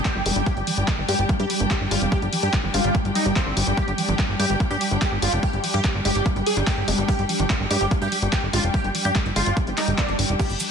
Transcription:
Already playing: G3 D4 G4 G5
0.05 G#3 G4, kick, clap, closed hi-hat
0.15 G1 G3
0.26 F1 G#3, open hi-hat
0.36 G1, closed hi-hat
0.46 G3 G4, kick, closed hi-hat
0.57 G1 G3, closed hi-hat
0.67 F3, open hi-hat
0.77 G1, closed hi-hat
0.88 G3, kick, clap, closed hi-hat
0.98 G1 G3
1.09 G2 G#3 G4, open hi-hat
1.19 G1
1.29 G3, kick, closed hi-hat
1.40 G2 G3 G4, closed hi-hat
1.50 G3, open hi-hat
1.60 G1, closed hi-hat
1.71 G#3 G4, kick, clap, closed hi-hat
1.81 G1 G3
1.91 G1 G#3 F4, open hi-hat
2.02 F1, closed hi-hat
2.12 G3 G4, kick, closed hi-hat
2.22 G1 G3, closed hi-hat
2.33 F3, open hi-hat
2.43 G2 G4, closed hi-hat
2.53 G3, kick, clap, closed hi-hat
2.64 G1 G3
2.74 G1 G#3 F4, open hi-hat
2.84 G1, closed hi-hat
2.95 G3, kick, closed hi-hat
3.05 G1 G3, closed hi-hat
3.15 G3 D#4, open hi-hat
3.26 G1 G3, closed hi-hat
3.36 G3 C4, kick, clap, closed hi-hat
3.46 G1 G4
3.57 G1 G3, open hi-hat
3.67 G1 G3
3.77 G3 G4, kick, closed hi-hat
3.88 G1 G3, closed hi-hat
3.98 F3, open hi-hat
4.08 G1 F3, closed hi-hat
4.19 G3, kick, clap, closed hi-hat
4.29 G1 G3
4.40 G2 G#3 G4, open hi-hat
4.50 G1, closed hi-hat
4.60 G3, kick, closed hi-hat
4.71 G2 G3 G4, closed hi-hat
4.81 G3, open hi-hat
4.91 G1, closed hi-hat
5.02 G#3 G4, kick, clap, closed hi-hat
5.12 G1 G3
5.22 G1 G#3 F4, open hi-hat
5.33 F1, closed hi-hat
5.43 G3 G4, kick, closed hi-hat
5.53 G1 G3, closed hi-hat
5.64 F3, open hi-hat
5.74 G2 F3 G4, closed hi-hat
5.84 G3, kick, clap, closed hi-hat
5.95 G1 G3
6.05 G1 G#3 G4, open hi-hat
6.15 G1, closed hi-hat
6.26 G3, kick, closed hi-hat
6.36 G1 G3, closed hi-hat
6.46 G3 G#4, open hi-hat
6.57 G1, closed hi-hat
6.67 G#3 G4, kick, clap, closed hi-hat
6.78 G1 G3
6.88 F1 G#3, open hi-hat
6.98 G1, closed hi-hat
7.08 G3 G4, kick, closed hi-hat
7.19 G1 G3, closed hi-hat
7.29 F3, open hi-hat
7.40 G1 F3, closed hi-hat
7.50 G3, kick, clap, closed hi-hat
7.60 G1 G3
7.71 G2 G#3 G4, open hi-hat
7.81 G1, closed hi-hat
7.91 G3, kick, closed hi-hat
8.02 G2 G3 G4, closed hi-hat
8.12 G3, open hi-hat
8.22 G1, closed hi-hat
8.33 G#3 G4, kick, clap, closed hi-hat
8.43 G1 G3
8.53 G1 G#3 F4, open hi-hat
8.64 F1, closed hi-hat
8.74 G3 G4, kick, closed hi-hat
8.84 G1 G3, closed hi-hat
8.95 F3, open hi-hat
9.05 G2 F3 G4, closed hi-hat
9.15 G3, kick, clap, closed hi-hat
9.26 G1 G3, closed hi-hat
9.36 G1 G#3 F4, open hi-hat
9.46 G1, closed hi-hat
9.57 G3, kick, closed hi-hat
9.67 G1 G3, closed hi-hat
9.77 G#3 D#4, clap, open hi-hat
9.88 G1, closed hi-hat
9.98 B3 D4, kick, clap, closed hi-hat
10.08 G1 G3, closed hi-hat
10.19 G1 G3, open hi-hat
10.29 F1 G3
10.40 G3 G4, kick, closed hi-hat, crash, maracas
10.50 G1 G3, closed hi-hat, maracas
10.60 F3, open hi-hat, maracas

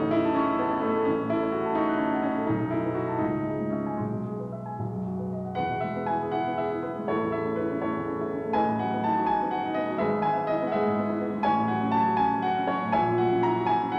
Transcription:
Already playing: A1 E2 C#4 D#4 A4
0.02 C#5
0.11 E4 E5
0.25 A5
0.34 C#4 C#6
0.49 E6
0.59 B3 A5
0.72 E5
0.81 A3 C#5
0.96 A4
1.05 A1 C#4
1.20 A2
1.30 E4 A4
1.43 C#5
1.52 F#4 F#5
1.66 A5
1.75 D#4 C#6
1.89 F#6
1.98 C#4 A5
2.13 F#5
2.22 C#4 C#5
2.38 A4
2.47 B1 D#4
2.60 F#2
2.71 E4 A4
2.85 B4
2.95 F#4 F#5
3.08 A5
3.18 C#2 D#4
3.34 G#2
3.46 G#4
3.60 G#2
3.70 C#4 E5
3.86 G#5
3.97 B1 G#3
4.13 B2
4.26 G#4
4.39 B4
4.52 E5
4.66 G#5
4.79 B1
4.93 F#2
5.05 F#4
5.19 B4
5.32 D#5
5.45 F#5
5.55 E2 B4 F#5
5.70 B2
5.81 G#3 E5
5.96 B3
6.06 E4 G#5
6.22 G#4
6.32 E4 F#5
6.47 B3
6.58 G#4 E5
6.72 E4
6.83 B3 B4
6.98 G#3
7.08 A1 E4 A4 C#5
7.22 E2
7.32 A3 E5
7.46 C#4
7.56 E4 B4
7.71 C#4
7.82 A3 E4 A4 C#5
7.96 E2
8.09 C#4
8.21 E4
8.33 C#4
8.44 A3
8.53 A1 B4 D#5 G#5
8.68 A2
8.79 F#3 F#5
8.93 B3
9.04 D#4 A5
9.17 F#4
9.26 D#4 G#5
9.42 B3
9.51 F#4 F#5
9.66 D#4
9.74 B3 D#5
9.89 F#3
9.98 G#1 G#4 B4 E5
10.12 G#2
10.22 G#3 G#5
10.33 B3 E5
10.47 E4 D#5
10.62 B3
10.67 F#5
10.72 G#3 G#4 B4 E5
10.85 G#2
10.99 B3
11.10 E4
11.21 B3
11.34 G#3
11.43 A1 C#5 G#5
11.57 A2
11.68 F#3 F#5
11.82 C#4
11.91 F#3 A5
12.06 F#4
12.17 C#4 G#5
12.32 F#3
12.42 F#4 F#5
12.58 C#4
12.67 F#3 C#5
12.82 A2
12.92 A#1 C#5 E5 G#5
13.08 A#2
13.18 F#3 F#5
13.32 C#4
13.43 E4 A#5
13.57 F#4
13.66 E4 G#5
13.82 C#4
13.92 F#4 F#5

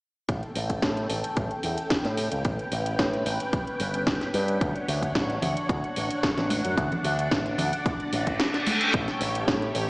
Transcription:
0.29 A1 C#4 A4 G5, kick, closed hi-hat
0.43 closed hi-hat
0.55 A1, open hi-hat
0.70 kick, closed hi-hat
0.82 A2, kick, snare, closed hi-hat
0.97 closed hi-hat
1.09 A1, open hi-hat
1.24 closed hi-hat
1.37 A1, kick, closed hi-hat
1.51 closed hi-hat
1.63 E2, open hi-hat
1.78 closed hi-hat
1.90 kick, snare, closed hi-hat
2.05 A2, snare, closed hi-hat
2.17 open hi-hat
2.32 C#2, closed hi-hat
2.45 A1 B4, kick, closed hi-hat
2.59 closed hi-hat
2.72 A1, open hi-hat
2.86 closed hi-hat
2.99 A2, kick, snare, closed hi-hat
3.13 closed hi-hat
3.25 A1, open hi-hat
3.40 closed hi-hat
3.53 kick, closed hi-hat
3.67 closed hi-hat
3.80 G1, open hi-hat
3.94 closed hi-hat
4.07 kick, snare, closed hi-hat
4.21 snare, closed hi-hat
4.34 G2, open hi-hat
4.48 closed hi-hat
4.61 D2 D4 C#5 F#5, kick, closed hi-hat
4.76 closed hi-hat
4.88 D2, open hi-hat
5.02 kick, closed hi-hat
5.15 A1, kick, snare, closed hi-hat
5.30 closed hi-hat
5.42 D2, open hi-hat, low conga
5.57 closed hi-hat
5.69 D2, kick, closed hi-hat
5.84 closed hi-hat
5.96 A1, open hi-hat
6.11 closed hi-hat
6.23 kick, snare, closed hi-hat
6.37 A1, snare, closed hi-hat, low conga
6.50 open hi-hat, high conga
6.65 F#2, closed hi-hat
6.77 D2 D5, kick, closed hi-hat
6.92 closed hi-hat, low conga
7.04 D2, open hi-hat
7.19 closed hi-hat
7.31 A1, kick, snare, closed hi-hat
7.46 closed hi-hat
7.58 D2, open hi-hat, low conga
7.73 closed hi-hat
7.86 kick, closed hi-hat, reverse cymbal
8.00 closed hi-hat
8.13 A1, open hi-hat
8.27 kick, closed hi-hat
8.40 snare, closed hi-hat
8.54 snare, closed hi-hat
8.66 C#4 A4 G5, open hi-hat, high conga
8.81 closed hi-hat
8.93 A1 A3 G4 C#5, kick, closed hi-hat
9.08 snare, closed hi-hat
9.20 A1, open hi-hat
9.35 closed hi-hat
9.48 A2, kick, snare, closed hi-hat
9.62 closed hi-hat
9.75 A1, open hi-hat

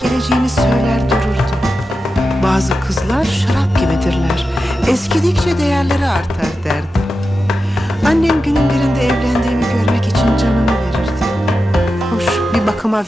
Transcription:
Already playing: F3 C4
0.04 D2 G#4, muted nylon-string guitar stroke, snare, ride
0.19 cajon slap
0.32 C4, cajon slap
0.57 C2 C3 G3, kick, cajon bass, ride
0.72 cajon slap
0.84 A#3
1.09 G4, muted nylon-string guitar stroke, cajon slap, ride
1.25 cajon slap
1.37 A#3, cajon bass
1.53 cajon slap
1.63 G2 G4, muted nylon-string guitar stroke, cajon bass, snare, ride
1.79 cajon bass
1.90 A#3, cajon slap
2.05 cajon slap
2.16 C2 C3, kick, cajon bass, cajon slap, crash
2.31 cajon slap
2.43 ride
2.69 muted nylon-string guitar stroke, cajon slap, ride
2.97 cajon bass, cajon slap
3.10 cajon slap
3.23 G2, muted nylon-string guitar stroke, snare, ride
3.37 cajon slap
3.50 cajon slap
3.75 C2 C3, cajon bass, kick, cajon slap, ride
3.90 cajon slap
4.02 ride
4.29 muted nylon-string guitar stroke, cajon slap, ride
4.57 cajon bass, cajon slap
4.70 cajon slap
4.82 G2, muted nylon-string guitar stroke, snare, ride
4.97 cajon slap
5.11 cajon slap
5.36 F2 F3, kick, cajon bass, cajon slap, ride
5.51 cajon slap
5.62 ride
5.89 muted nylon-string guitar stroke, cajon slap, ride
6.15 cajon bass, cajon slap
6.30 cajon slap
6.42 F2, muted nylon-string guitar stroke, snare, ride
6.58 cajon slap
6.70 cajon slap
6.95 G2, cajon bass, kick, ride
7.10 cajon slap
7.23 ride
7.37 cajon slap
7.49 muted nylon-string guitar stroke, cajon slap, ride
7.62 cajon slap
7.77 cajon bass, cajon slap
7.90 cajon slap
8.02 D2 G#2, snare, ride
8.17 cajon slap
8.29 A#2, cajon slap
8.44 cajon slap
8.55 C2 C3 G3 A#3 D#4 C5, kick, cajon bass, cajon slap, ride
8.70 cajon slap
8.82 A#3, ride
9.08 G4, muted nylon-string guitar stroke, cajon slap, ride
9.35 A#3, cajon bass, cajon slap
9.48 cajon slap
9.61 G2 G4, muted nylon-string guitar stroke, snare, ride
9.76 cajon slap
9.88 A#3, cajon slap
10.15 C2 C3 G3, cajon bass, kick, cajon slap, ride
10.28 cajon slap
10.41 A#3, ride
10.67 G4, muted nylon-string guitar stroke, cajon slap, ride
10.94 A#3, cajon bass, cajon slap
11.08 cajon slap
11.21 G2 G4, muted nylon-string guitar stroke, snare, ride
11.35 cajon slap
11.47 A#3, cajon slap
11.73 F2 F3 F4 G#4, cajon bass, kick, cajon slap, ride
11.88 cajon slap
12.01 C4, ride
12.28 G#4, muted nylon-string guitar stroke, cajon slap, ride
12.54 C4, cajon bass, cajon slap
12.68 cajon slap

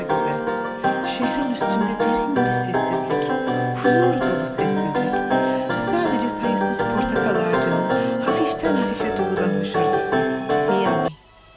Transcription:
0.09 D#3 A#3 G4 C5
0.47 F3 A#4
0.65 D5
0.84 D#3 C4 G4 D#5
1.03 F4
1.22 F3 C4 D#4
1.42 D4
1.61 G3 A#3 D#4
1.81 G#3
2.00 D#3 A#3 F4
2.36 B2 B3 G4 D5
2.74 C3 D#4 G#4
2.93 G4
3.10 D3 D4 B4
3.29 C4
3.47 B2 D4
3.84 B2 B3 G4 D5
4.02 C4
4.21 C3 D4 F4
4.58 D3 G3 D4
4.76 D#4
4.95 B3 F4
5.13 G4
5.30 C3 C4 D#4
5.69 A#2 D4 F4
5.87 G4
6.05 G#2 D#4 F4
6.43 G2 D#4
6.61 G4
6.79 A#2 D4 G4 A#4
6.98 C4
7.16 D3 A#3 G4
7.35 A3
7.53 C3 A#3 F4 C5
7.71 D#4
7.89 A#2 C4 F4
8.27 A2 D4 F#4 D5
8.65 G2 D#4 A#4
8.82 D4
9.00 F#2 A4
9.19 G4
9.37 G2 A4
9.74 A2 D4 F#4 A5
9.93 G4
10.12 C3 C4 A4
10.49 D3 A3 D4 F#5
10.68 A#3
10.86 A2 C4 F#4

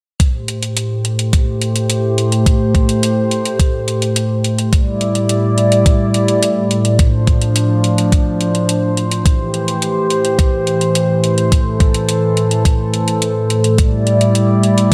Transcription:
0.20 A2 A3 G4 C5, kick, closed hi-hat
0.48 closed hi-hat
0.63 closed hi-hat
0.77 closed hi-hat
1.05 closed hi-hat
1.19 closed hi-hat
1.33 kick, closed hi-hat
1.61 closed hi-hat
1.76 closed hi-hat
1.90 closed hi-hat
2.18 closed hi-hat
2.32 closed hi-hat
2.46 kick, closed hi-hat
2.75 kick, closed hi-hat
2.89 closed hi-hat
3.03 closed hi-hat
3.31 closed hi-hat
3.45 closed hi-hat
3.60 kick, closed hi-hat
3.88 closed hi-hat
4.02 closed hi-hat
4.16 closed hi-hat
4.44 closed hi-hat
4.59 closed hi-hat
4.73 A2 G3 E4 D5, kick, closed hi-hat
5.01 closed hi-hat
5.15 closed hi-hat
5.29 closed hi-hat
5.58 closed hi-hat
5.72 closed hi-hat
5.86 kick, closed hi-hat
6.14 closed hi-hat
6.28 closed hi-hat
6.43 closed hi-hat
6.71 closed hi-hat
6.85 closed hi-hat
6.99 F3 D4 C5, kick, closed hi-hat
7.27 kick, closed hi-hat
7.42 closed hi-hat
7.56 closed hi-hat
7.84 closed hi-hat
7.98 closed hi-hat
8.12 kick, closed hi-hat
8.41 closed hi-hat
8.55 closed hi-hat
8.69 closed hi-hat
8.97 closed hi-hat
9.11 closed hi-hat
9.25 A2 E3 G4, kick, closed hi-hat
9.54 closed hi-hat
9.68 closed hi-hat
9.82 closed hi-hat
10.10 closed hi-hat
10.25 closed hi-hat
10.39 kick, closed hi-hat
10.67 closed hi-hat
10.81 closed hi-hat
10.95 closed hi-hat
11.24 closed hi-hat
11.38 closed hi-hat
11.52 A4, kick, closed hi-hat
11.80 kick, closed hi-hat
11.94 closed hi-hat
12.09 closed hi-hat
12.37 closed hi-hat
12.51 closed hi-hat
12.65 kick, closed hi-hat
12.94 closed hi-hat
13.08 closed hi-hat
13.22 closed hi-hat
13.50 closed hi-hat
13.64 closed hi-hat
13.78 G3 E4 D5, kick, closed hi-hat
14.07 closed hi-hat
14.21 closed hi-hat
14.35 closed hi-hat
14.63 closed hi-hat
14.78 closed hi-hat

